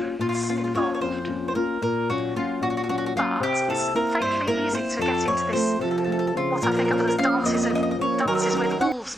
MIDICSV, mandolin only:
0, 0, Header, 1, 2, 480
1, 0, Start_track
1, 0, Key_signature, -5, "minor"
1, 0, Tempo, 537153
1, 176, Time_signature, 6, 3, 24, 8
1, 7971, End_track
2, 0, Start_track
2, 0, Title_t, "Mandolin"
2, 0, Program_c, 0, 25
2, 185, Note_on_c, 0, 65, 66
2, 247, Note_off_c, 0, 65, 0
2, 258, Note_on_c, 0, 65, 50
2, 300, Note_off_c, 0, 65, 0
2, 311, Note_on_c, 0, 65, 49
2, 375, Note_off_c, 0, 65, 0
2, 386, Note_on_c, 0, 65, 46
2, 431, Note_off_c, 0, 65, 0
2, 442, Note_on_c, 0, 65, 49
2, 502, Note_off_c, 0, 65, 0
2, 513, Note_on_c, 0, 65, 40
2, 560, Note_off_c, 0, 65, 0
2, 571, Note_on_c, 0, 65, 45
2, 640, Note_off_c, 0, 65, 0
2, 673, Note_on_c, 0, 73, 60
2, 833, Note_off_c, 0, 73, 0
2, 844, Note_on_c, 0, 73, 48
2, 902, Note_off_c, 0, 73, 0
2, 906, Note_on_c, 0, 72, 62
2, 1313, Note_off_c, 0, 72, 0
2, 1323, Note_on_c, 0, 72, 52
2, 1382, Note_off_c, 0, 72, 0
2, 1386, Note_on_c, 0, 70, 62
2, 1606, Note_off_c, 0, 70, 0
2, 1630, Note_on_c, 0, 70, 77
2, 1854, Note_off_c, 0, 70, 0
2, 1874, Note_on_c, 0, 66, 63
2, 2089, Note_off_c, 0, 66, 0
2, 2113, Note_on_c, 0, 65, 62
2, 2325, Note_off_c, 0, 65, 0
2, 2347, Note_on_c, 0, 66, 71
2, 2403, Note_off_c, 0, 66, 0
2, 2413, Note_on_c, 0, 66, 47
2, 2465, Note_off_c, 0, 66, 0
2, 2476, Note_on_c, 0, 66, 54
2, 2523, Note_off_c, 0, 66, 0
2, 2534, Note_on_c, 0, 66, 48
2, 2575, Note_off_c, 0, 66, 0
2, 2586, Note_on_c, 0, 66, 68
2, 2650, Note_off_c, 0, 66, 0
2, 2661, Note_on_c, 0, 66, 59
2, 2719, Note_off_c, 0, 66, 0
2, 2738, Note_on_c, 0, 66, 58
2, 2789, Note_off_c, 0, 66, 0
2, 2831, Note_on_c, 0, 65, 73
2, 3039, Note_off_c, 0, 65, 0
2, 3066, Note_on_c, 0, 67, 85
2, 3282, Note_off_c, 0, 67, 0
2, 3305, Note_on_c, 0, 69, 70
2, 3515, Note_off_c, 0, 69, 0
2, 3536, Note_on_c, 0, 70, 74
2, 3748, Note_off_c, 0, 70, 0
2, 3767, Note_on_c, 0, 72, 85
2, 3995, Note_off_c, 0, 72, 0
2, 3999, Note_on_c, 0, 70, 88
2, 4237, Note_off_c, 0, 70, 0
2, 4240, Note_on_c, 0, 72, 70
2, 4459, Note_off_c, 0, 72, 0
2, 4481, Note_on_c, 0, 69, 82
2, 4707, Note_off_c, 0, 69, 0
2, 4716, Note_on_c, 0, 73, 77
2, 4936, Note_off_c, 0, 73, 0
2, 4940, Note_on_c, 0, 72, 73
2, 5171, Note_off_c, 0, 72, 0
2, 5194, Note_on_c, 0, 69, 61
2, 5258, Note_off_c, 0, 69, 0
2, 5280, Note_on_c, 0, 69, 50
2, 5330, Note_off_c, 0, 69, 0
2, 5341, Note_on_c, 0, 69, 60
2, 5389, Note_off_c, 0, 69, 0
2, 5400, Note_on_c, 0, 69, 42
2, 5462, Note_off_c, 0, 69, 0
2, 5471, Note_on_c, 0, 69, 62
2, 5521, Note_off_c, 0, 69, 0
2, 5532, Note_on_c, 0, 69, 59
2, 5592, Note_off_c, 0, 69, 0
2, 5605, Note_on_c, 0, 69, 54
2, 5661, Note_off_c, 0, 69, 0
2, 5692, Note_on_c, 0, 65, 62
2, 5913, Note_off_c, 0, 65, 0
2, 5924, Note_on_c, 0, 70, 83
2, 5988, Note_off_c, 0, 70, 0
2, 6001, Note_on_c, 0, 70, 57
2, 6034, Note_off_c, 0, 70, 0
2, 6045, Note_on_c, 0, 70, 68
2, 6111, Note_off_c, 0, 70, 0
2, 6121, Note_on_c, 0, 70, 46
2, 6179, Note_off_c, 0, 70, 0
2, 6190, Note_on_c, 0, 70, 52
2, 6235, Note_off_c, 0, 70, 0
2, 6246, Note_on_c, 0, 70, 44
2, 6312, Note_off_c, 0, 70, 0
2, 6323, Note_on_c, 0, 70, 64
2, 6383, Note_off_c, 0, 70, 0
2, 6420, Note_on_c, 0, 77, 81
2, 6663, Note_off_c, 0, 77, 0
2, 6665, Note_on_c, 0, 75, 76
2, 6721, Note_off_c, 0, 75, 0
2, 6741, Note_on_c, 0, 75, 59
2, 6793, Note_off_c, 0, 75, 0
2, 6818, Note_on_c, 0, 75, 58
2, 6865, Note_off_c, 0, 75, 0
2, 6882, Note_on_c, 0, 75, 48
2, 6918, Note_off_c, 0, 75, 0
2, 6928, Note_on_c, 0, 75, 80
2, 6983, Note_off_c, 0, 75, 0
2, 6995, Note_on_c, 0, 75, 68
2, 7049, Note_off_c, 0, 75, 0
2, 7069, Note_on_c, 0, 75, 62
2, 7118, Note_off_c, 0, 75, 0
2, 7161, Note_on_c, 0, 73, 82
2, 7391, Note_off_c, 0, 73, 0
2, 7395, Note_on_c, 0, 70, 86
2, 7446, Note_off_c, 0, 70, 0
2, 7462, Note_on_c, 0, 70, 58
2, 7512, Note_off_c, 0, 70, 0
2, 7523, Note_on_c, 0, 70, 59
2, 7576, Note_off_c, 0, 70, 0
2, 7593, Note_on_c, 0, 70, 57
2, 7643, Note_off_c, 0, 70, 0
2, 7655, Note_on_c, 0, 70, 60
2, 7705, Note_off_c, 0, 70, 0
2, 7717, Note_on_c, 0, 70, 51
2, 7768, Note_off_c, 0, 70, 0
2, 7784, Note_on_c, 0, 70, 59
2, 7834, Note_off_c, 0, 70, 0
2, 7872, Note_on_c, 0, 78, 87
2, 7971, Note_off_c, 0, 78, 0
2, 7971, End_track
0, 0, End_of_file